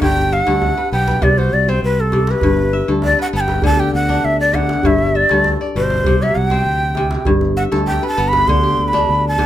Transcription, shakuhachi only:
0, 0, Header, 1, 2, 480
1, 0, Start_track
1, 0, Key_signature, 1, "major"
1, 0, Tempo, 604230
1, 14, Time_signature, 4, 2, 24, 8
1, 7508, End_track
2, 0, Start_track
2, 0, Title_t, "Shakuhachi"
2, 0, Program_c, 0, 77
2, 22, Note_on_c, 0, 79, 92
2, 262, Note_on_c, 0, 78, 84
2, 274, Note_off_c, 0, 79, 0
2, 731, Note_off_c, 0, 78, 0
2, 736, Note_on_c, 0, 79, 90
2, 976, Note_on_c, 0, 74, 84
2, 988, Note_off_c, 0, 79, 0
2, 1096, Note_on_c, 0, 72, 84
2, 1108, Note_off_c, 0, 74, 0
2, 1218, Note_on_c, 0, 74, 82
2, 1230, Note_off_c, 0, 72, 0
2, 1345, Note_on_c, 0, 72, 88
2, 1357, Note_off_c, 0, 74, 0
2, 1456, Note_off_c, 0, 72, 0
2, 1462, Note_on_c, 0, 71, 87
2, 1591, Note_on_c, 0, 69, 83
2, 1603, Note_off_c, 0, 71, 0
2, 1832, Note_on_c, 0, 71, 88
2, 1844, Note_off_c, 0, 69, 0
2, 2302, Note_off_c, 0, 71, 0
2, 2420, Note_on_c, 0, 74, 95
2, 2530, Note_off_c, 0, 74, 0
2, 2555, Note_on_c, 0, 78, 91
2, 2602, Note_off_c, 0, 78, 0
2, 2668, Note_on_c, 0, 81, 88
2, 2705, Note_on_c, 0, 79, 96
2, 2713, Note_off_c, 0, 81, 0
2, 2882, Note_off_c, 0, 79, 0
2, 2902, Note_on_c, 0, 81, 98
2, 3015, Note_on_c, 0, 79, 93
2, 3027, Note_off_c, 0, 81, 0
2, 3130, Note_off_c, 0, 79, 0
2, 3136, Note_on_c, 0, 78, 91
2, 3375, Note_on_c, 0, 76, 97
2, 3386, Note_off_c, 0, 78, 0
2, 3495, Note_off_c, 0, 76, 0
2, 3499, Note_on_c, 0, 74, 83
2, 3620, Note_on_c, 0, 78, 87
2, 3632, Note_off_c, 0, 74, 0
2, 3863, Note_on_c, 0, 76, 86
2, 3875, Note_off_c, 0, 78, 0
2, 4101, Note_on_c, 0, 74, 94
2, 4113, Note_off_c, 0, 76, 0
2, 4362, Note_off_c, 0, 74, 0
2, 4585, Note_on_c, 0, 72, 92
2, 4944, Note_on_c, 0, 76, 91
2, 4956, Note_off_c, 0, 72, 0
2, 5052, Note_on_c, 0, 78, 96
2, 5064, Note_off_c, 0, 76, 0
2, 5163, Note_off_c, 0, 78, 0
2, 5163, Note_on_c, 0, 79, 96
2, 5772, Note_off_c, 0, 79, 0
2, 6012, Note_on_c, 0, 78, 85
2, 6066, Note_off_c, 0, 78, 0
2, 6255, Note_on_c, 0, 79, 90
2, 6403, Note_off_c, 0, 79, 0
2, 6416, Note_on_c, 0, 81, 98
2, 6578, Note_on_c, 0, 83, 103
2, 6590, Note_off_c, 0, 81, 0
2, 6737, Note_on_c, 0, 84, 98
2, 6749, Note_off_c, 0, 83, 0
2, 7054, Note_on_c, 0, 83, 87
2, 7066, Note_off_c, 0, 84, 0
2, 7369, Note_off_c, 0, 83, 0
2, 7374, Note_on_c, 0, 81, 100
2, 7508, Note_off_c, 0, 81, 0
2, 7508, End_track
0, 0, End_of_file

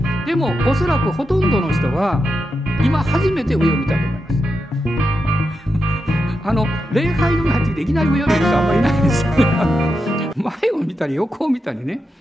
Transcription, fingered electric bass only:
0, 0, Header, 1, 3, 480
1, 0, Start_track
1, 0, Tempo, 547945
1, 1488, Time_signature, 4, 2, 24, 8
1, 9047, End_track
2, 0, Start_track
2, 0, Title_t, "Fingered electric bass"
2, 0, Program_c, 0, 33
2, 0, Note_on_c, 0, 34, 75
2, 162, Note_off_c, 0, 34, 0
2, 421, Note_on_c, 0, 46, 73
2, 525, Note_off_c, 0, 46, 0
2, 531, Note_on_c, 0, 32, 96
2, 757, Note_off_c, 0, 32, 0
2, 765, Note_on_c, 0, 32, 81
2, 887, Note_off_c, 0, 32, 0
2, 1139, Note_on_c, 0, 32, 79
2, 1365, Note_off_c, 0, 32, 0
2, 1484, Note_on_c, 0, 34, 82
2, 1714, Note_off_c, 0, 34, 0
2, 1860, Note_on_c, 0, 34, 69
2, 2086, Note_off_c, 0, 34, 0
2, 2332, Note_on_c, 0, 34, 71
2, 2429, Note_off_c, 0, 34, 0
2, 2434, Note_on_c, 0, 32, 102
2, 2669, Note_off_c, 0, 32, 0
2, 2675, Note_on_c, 0, 32, 83
2, 2910, Note_off_c, 0, 32, 0
2, 3034, Note_on_c, 0, 39, 81
2, 3273, Note_off_c, 0, 39, 0
2, 3385, Note_on_c, 0, 34, 82
2, 3625, Note_off_c, 0, 34, 0
2, 3761, Note_on_c, 0, 34, 80
2, 3997, Note_off_c, 0, 34, 0
2, 4251, Note_on_c, 0, 46, 78
2, 4346, Note_off_c, 0, 46, 0
2, 4351, Note_on_c, 0, 32, 95
2, 4589, Note_off_c, 0, 32, 0
2, 4594, Note_on_c, 0, 32, 87
2, 4724, Note_off_c, 0, 32, 0
2, 4960, Note_on_c, 0, 32, 85
2, 5197, Note_off_c, 0, 32, 0
2, 5322, Note_on_c, 0, 34, 78
2, 5555, Note_off_c, 0, 34, 0
2, 5689, Note_on_c, 0, 34, 75
2, 5922, Note_off_c, 0, 34, 0
2, 6170, Note_on_c, 0, 34, 72
2, 6273, Note_off_c, 0, 34, 0
2, 6278, Note_on_c, 0, 32, 92
2, 6513, Note_off_c, 0, 32, 0
2, 6521, Note_on_c, 0, 32, 77
2, 6754, Note_off_c, 0, 32, 0
2, 6899, Note_on_c, 0, 39, 81
2, 7127, Note_off_c, 0, 39, 0
2, 7242, Note_on_c, 0, 34, 110
2, 7474, Note_off_c, 0, 34, 0
2, 7480, Note_on_c, 0, 34, 86
2, 7713, Note_off_c, 0, 34, 0
2, 7726, Note_on_c, 0, 32, 87
2, 8183, Note_off_c, 0, 32, 0
2, 8209, Note_on_c, 0, 32, 109
2, 8331, Note_off_c, 0, 32, 0
2, 8445, Note_on_c, 0, 39, 100
2, 8675, Note_off_c, 0, 39, 0
2, 9047, End_track
3, 0, Start_track
3, 0, Title_t, "Muted fingered electric bass strokes"
3, 1007, Note_on_c, 9, 29, 32
3, 1095, Note_off_c, 9, 29, 0
3, 2914, Note_on_c, 9, 29, 36
3, 3001, Note_off_c, 9, 29, 0
3, 4833, Note_on_c, 9, 29, 34
3, 4920, Note_off_c, 9, 29, 0
3, 6768, Note_on_c, 9, 29, 36
3, 6856, Note_off_c, 9, 29, 0
3, 9047, End_track
0, 0, End_of_file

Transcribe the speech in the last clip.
でもおそらくほとんどの人は今初めて上を見たと思います。あの礼拝堂に入ってきていきなり上を見る人あんまりいないですよね。前を見たり横を見たりね